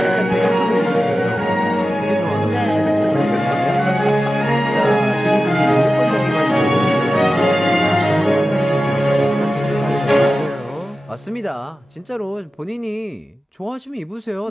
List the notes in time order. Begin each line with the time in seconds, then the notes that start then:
Already playing: A#2 F#3 A#3 C#4 F#4 A#4 F#5
0.08 A#1 C#5
0.18 A#4
0.28 F#3 G#3 C#4 G#4 A#4 C#5 G#5
0.40 C#6
0.49 A#1 F#3 A#3 C#4 A#4 C#5 A#5
0.61 C#6
0.71 F#3 C#4 A#4 C#5
0.78 F3 F4 F5
0.82 A#4
0.92 A#1 C#4
1.04 F#3 A#3 F#4 F#5
1.08 F#5
1.14 F#3 C#4 A#4
1.25 A#3
1.35 G#1 G#2 F3 G#3 A#3 C#4 G#4 A#4 C#5 A#5
1.47 G#3
1.58 F3 G#3 C#4 C#5
1.69 C#4
1.79 G#1 G#3 G#4 C#5 G#5
1.91 F4
2.02 F3 G#3 C#4 C#5
2.13 C#6
2.23 G#1 G#2 D#3 G#3 C4 G#4
2.35 D#3
2.45 D#3 G#3 C4 G#4
2.57 D#4
2.67 G#1 D#3 D#4 C5 D#5
2.80 G#4
2.90 D#3 G#3 C4 G#4 D#5
3.01 C6
3.11 C#2 C#3 F3 G#3 C#4 F4 G#4 F5
3.23 G#3
3.33 F3 G#3 C#4 G#4
3.45 G#4
3.55 C#2 C#4
3.66 C#5
3.76 F3 F#3 G#3 C#4 F#4 G#4 F#5 G#5
3.88 C#5
3.97 C#2 C#3 G#3 C#4 G#4 G#5
4.09 C#5
4.19 F3 G#3 C#4 G#4 G#5
4.30 C#5
4.40 C#2 A#3 G#4 A#4 A#5
4.51 C#4
4.62 F3 G#3 C#4 G#4
4.73 C#4
4.82 C2 C3 D#3 G#3 C4 G#4 G#5
4.94 C4
5.03 D#3 G#3 D#4 G#4
5.15 D#4
5.25 C2 G#4
5.36 D#4
5.45 D#3 F3 G#3 D#4 F4 G#4 D#5 F5
5.57 G#5
5.66 C2 D#3 G#3 C4 D#4 G#4 D#5
5.78 G#5
5.87 D#3 G#3 D#4 G#4 D#5
5.99 G#4
6.08 C2 C3 C4 D#4 C5
6.20 G#3
6.28 D#3 G#3 C4 D#4 G#4 D#5
6.41 G#3
6.50 A#1 A#2 C#3 F#3 A#3 C#4 F#4 C#5
6.62 A#3
6.72 F#3 A#3 C#4 F#4
6.83 F#4
6.92 A#1 A#4
7.04 F#4
7.13 D#3 F#3 A#3 C#4 D#4 F#4 D#5 F#5
7.26 A#5
7.34 G#1 G#2 F3 G#3 C#4 F4 G#4 F5
7.47 F3
7.58 F3 G#3 C#4 G#4
7.69 F4
7.78 G#1 G#2 F#3 G#3 C4 D#4 G#4
7.91 D#3
8.01 D#3 F#3 G#3 C4 D#4 G#4 D#5
8.13 F#4
8.24 C#2 C#3 F3 G#3 C#4 G#4 C#5
8.31 C#3
8.36 C#3 C#4
8.46 C#3 F3 G#3 C#4 F4 G#4
8.54 C#3
8.59 C#3 F4
8.69 C#2 C#3 F3 C#5
8.77 C#3 G#4
8.85 C#3
8.92 C#3 F4 G#4 F5
9.00 C#3 C#6
9.08 C#3
9.15 C#2 C#3 F3 G#3 C#4 G#4 F5
9.22 C#3
9.27 C#6
9.31 C#3
9.38 C#3 F#3 F4 G#4 F5
9.46 C#3 G#4
9.54 C#3
9.61 C#2 C#3 G#3 F4
9.70 C#3 G#3
9.78 C#3
9.85 C#3 C#4 F4 G#4
9.93 C#3 G#3
10.03 C#3 G#3 C#4 G#4
10.08 C#2 C#3 F3 G#3 C#4 F4 C#5, concert bass drum, crash
10.12 C#5 F5